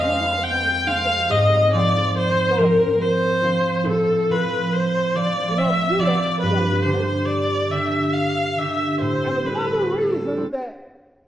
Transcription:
Already playing: harp F2
0.00 harp G#3 C4, viola F5
0.43 viola G5
0.87 harp G#3 C4, viola F5
1.29 harp G#2, viola D#5
1.73 harp F3 C4 F4, viola D5
2.17 viola C5
2.58 harp F3 C4 F4, viola A#4
3.01 viola C5
3.43 harp F3 C4 F4
3.86 harp A2, viola A4
4.30 harp F3 C4 F4, viola B4
4.73 viola C5
5.15 harp F3 C4 F4, viola D5
5.58 viola E5
5.99 harp F3 C4, viola D5
6.05 harp F4
6.40 harp G2, viola B4
6.82 harp D3 D4, viola C5
6.86 harp G4
7.26 viola D5
7.71 harp D3 D4 G4, viola E5
8.13 viola F5
8.58 harp D3 D4 G4, viola E5
9.01 harp A2, viola C5
9.44 harp G3 C4 E4, viola B4
9.91 viola A4
10.36 harp G3 C4 E4

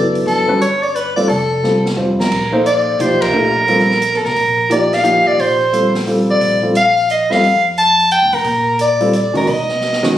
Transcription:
Already playing: upright bass F#1, grand piano F#3 B3 E4 A4, soprano saxophone D5
0.15 open hi-hat
0.26 upright bass G1, soprano saxophone A4, open hi-hat
0.48 grand piano G3 C#4 F#4 B4
0.61 soprano saxophone C#5, closed hi-hat
0.83 soprano saxophone D5, open hi-hat
0.95 soprano saxophone B4, closed hi-hat
1.16 grand piano G3 C4 F4 A4, soprano saxophone D5, open hi-hat
1.29 upright bass F1, soprano saxophone A4, open hi-hat
1.63 grand piano G3 C4 F4 A4, snare
1.86 snare
1.96 upright bass F2, grand piano G3 C4 F4 C5, floor tom
2.20 soprano saxophone A#4, snare
2.32 upright bass A#1, kick, crash
2.52 grand piano A#3 D#4 A4 C5
2.66 soprano saxophone D5, closed hi-hat
2.99 upright bass B1, grand piano F3 A#3 D#4 G4, soprano saxophone C5, closed hi-hat
3.22 soprano saxophone A#4, kick, ride
3.33 upright bass A#1, grand piano A3 D4 G4 A#4
3.68 grand piano G3 C4 F4 A4, open hi-hat
3.79 snare
3.91 snare
4.02 closed hi-hat
4.14 soprano saxophone A4, snare
4.23 upright bass B1, soprano saxophone A#4, snare
4.35 upright bass A#1, open hi-hat
4.69 grand piano F3 A#3 D#4 G4, soprano saxophone D5, closed hi-hat
4.93 soprano saxophone F5, snare, open hi-hat
5.03 grand piano F3 A#3 D#4 G4, closed hi-hat
5.26 upright bass A1, soprano saxophone D5
5.38 upright bass A#1, soprano saxophone C5, open hi-hat
5.72 grand piano G3 C4 F4 A4, closed hi-hat
5.95 snare, open hi-hat
6.07 grand piano G3 C4 F4 A4, open hi-hat
6.31 soprano saxophone D5
6.41 upright bass A#1, open hi-hat
6.62 grand piano G3 C4 F4 A4
6.75 soprano saxophone F5, closed hi-hat
6.97 open hi-hat
7.10 soprano saxophone D#5, closed hi-hat
7.30 upright bass F2, grand piano G3 C4 F4 A4, soprano saxophone F5, snare
7.42 upright bass F2, open hi-hat
7.78 soprano saxophone A5, closed hi-hat
7.99 open hi-hat
8.11 soprano saxophone G5, closed hi-hat
8.22 upright bass D2
8.33 upright bass A1, soprano saxophone A#4, open hi-hat
8.44 upright bass A#2, open hi-hat
8.79 soprano saxophone D5, closed hi-hat
9.00 grand piano G3 C4 F4 A4, open hi-hat
9.13 soprano saxophone D5, closed hi-hat
9.33 grand piano D#3 G#3 C#4 F#4, soprano saxophone A#4, open hi-hat
9.47 upright bass B2, soprano saxophone D#5, open hi-hat
9.69 snare
9.81 snare
9.93 snare
10.03 grand piano D#3 G#3 C#4 F#4, snare

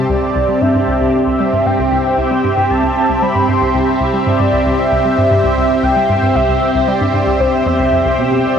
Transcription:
Already playing: analog synth pad C4 G4 D5 A5
0.09 synth arpeggio sound C2, soft synth lead D5, synth texture G5
0.36 synth arpeggio sound C2
0.44 analog synth pad C5
0.49 synth arpeggio sound G3
0.62 synth arpeggio sound G2, soft synth lead E5
0.75 synth arpeggio sound G2
0.88 synth arpeggio sound C2
1.01 synth arpeggio sound C2
1.12 analog synth pad E5, soft synth lead E5
1.27 synth arpeggio sound C2
1.40 synth arpeggio sound G3
1.53 synth arpeggio sound G2
1.66 synth arpeggio sound G2, soft synth lead G5
1.79 synth arpeggio sound C2
1.92 synth arpeggio sound C2
2.18 synth arpeggio sound C2, soft synth lead G5
2.31 synth arpeggio sound G3
2.44 synth arpeggio sound G2
2.57 synth arpeggio sound G2
2.70 synth arpeggio sound C2, soft synth lead A5
2.83 synth arpeggio sound C2
3.09 synth arpeggio sound C2
3.22 synth arpeggio sound G3, soft synth lead B5
3.36 synth arpeggio sound G2
3.49 synth arpeggio sound G2, soft synth lead C6
3.62 synth arpeggio sound C2
3.75 synth arpeggio sound C2
4.01 synth arpeggio sound C2
4.14 synth arpeggio sound G3
4.27 synth arpeggio sound G2, soft synth lead D5
4.40 synth arpeggio sound G2
4.53 synth arpeggio sound C2
4.66 synth arpeggio sound C2
4.79 soft synth lead E5
4.92 synth arpeggio sound C2
5.05 synth arpeggio sound G3
5.18 synth arpeggio sound G2
5.31 synth arpeggio sound G2, soft synth lead E5
5.44 synth arpeggio sound C2
5.57 synth arpeggio sound C2
5.83 synth arpeggio sound C2, soft synth lead G5
5.96 synth arpeggio sound G3
6.10 synth arpeggio sound G2
6.22 synth arpeggio sound G2
6.35 synth arpeggio sound C2, soft synth lead E5
6.49 synth arpeggio sound C2
6.75 synth arpeggio sound C2
6.88 synth arpeggio sound G3, soft synth lead D5
7.01 synth arpeggio sound G2
7.14 synth arpeggio sound G2
7.27 synth arpeggio sound C2
7.40 synth arpeggio sound C2, soft synth lead C5
7.66 synth arpeggio sound E2, soft synth lead E5
7.79 synth arpeggio sound C2
7.92 synth arpeggio sound F2
8.05 synth arpeggio sound C2
8.18 synth arpeggio sound B2
8.31 synth arpeggio sound B2
8.45 soft synth lead D5

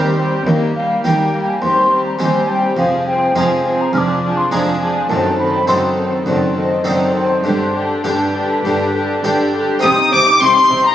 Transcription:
Already playing: harpsichord D#2 C4 G4, cello section D#2, double bass section D#2, viola section G3, violin section C4 G4, flute A#4
0.17 viola section G3, violin section C4 G4, flute C5
0.45 harpsichord D#2, double bass section D#2, cello section D#2, viola section G3, violin section A#3 G4, flute D#5
0.75 viola section G3, violin section A#3 G4, flute F5
1.03 harpsichord D#2 A#3 G4, double bass section D#2, cello section D#2, viola section G3, violin section A#3 G4, flute G5
1.33 viola section G3, violin section A#3 G4
1.48 flute G#5
1.61 harpsichord D#2, cello section D#2, double bass section D#2, viola section G3, violin section C4 G4, flute C6
1.90 viola section G3, violin section C4 G4
2.06 flute A#5
2.19 harpsichord D#2 C4 G4, double bass section D#2, cello section D#2, viola section G3, violin section C4 G4, flute G#5
2.48 viola section G3, violin section C4 G4, flute G5 A5
2.77 double bass section F1, harpsichord F2, cello section F2, viola section F3, violin section C4 G#4, flute F5
3.06 viola section F3, violin section C4 G#4, flute G5
3.35 double bass section F1, harpsichord F2 G#3 C4 F4, cello section F2, viola section F3, violin section C4 G#4, flute A#5
3.40 flute G#5
3.65 viola section F3, violin section C4 G#4
3.81 flute A#5
3.93 double bass section F1, harpsichord F2, cello section F2, viola section F3, violin section D4 G#4, flute F6
3.98 flute D6
4.23 viola section F3, violin section D4 G#4
4.37 flute C6
4.51 double bass section F1, harpsichord F2 G#3 D4 G#4, cello section F2, viola section F3, violin section D4 G#4, flute A#5
4.80 viola section F3, violin section D4 G#4, flute G#5
5.09 double bass section F#1, harpsichord F#2, cello section F#2, viola section D#3, violin section C4 A4, flute A5
5.38 viola section D#3, violin section C4 A4, flute B5
5.67 double bass section F#1, harpsichord F#2 C4 D#4 A4, cello section F#2, viola section D#3, violin section C4 A4, flute C6
5.96 viola section D#3, violin section C4 A4, flute C5
6.25 double bass section F#1, harpsichord F#2, cello section F#2, viola section D#3, violin section C4 A4, flute D5
6.55 viola section D#3, violin section C4 A4, flute D#5
6.84 double bass section F#1, harpsichord F#2 C4 D#4 A4, cello section F#2, viola section D#3, violin section C4 A4, flute D5
7.14 viola section D#3, violin section C4 A4, flute C5
7.44 double bass section G1, harpsichord G2, cello section G2, viola section D3, violin section D4 G4, flute C5
7.74 viola section D3, violin section D4 G4
8.03 double bass section G1, harpsichord G2 D4 G4, cello section G2, viola section D3, violin section D4 G4, flute B4
8.34 viola section D3, violin section D4 G4
8.64 double bass section G1, cello section G2, harpsichord G2, viola section D3, violin section D4 G4
8.94 viola section D3, violin section D4 G4
9.23 double bass section G1, harpsichord G2 D4 G4, cello section G2, viola section D3, violin section D4 G4
9.52 viola section D3, violin section D4 G4
9.79 double bass section C2, harpsichord C4 D#4 G4, violin section D#6
9.83 cello section C3, harpsichord C3, viola section C4, flute D#6, violin section D#6
9.98 viola section D#4
10.11 double bass section C2, cello section C3, harpsichord C3, viola section C4, violin section D6, flute D6
10.27 viola section D#4
10.41 double bass section C2, cello section C3, harpsichord C3, viola section C4, violin section C6, flute D6
10.46 flute C6
10.56 viola section D#4
10.70 double bass section C2, cello section C3, harpsichord C3, viola section C4
10.85 viola section D#4, violin section A#5, flute A#5

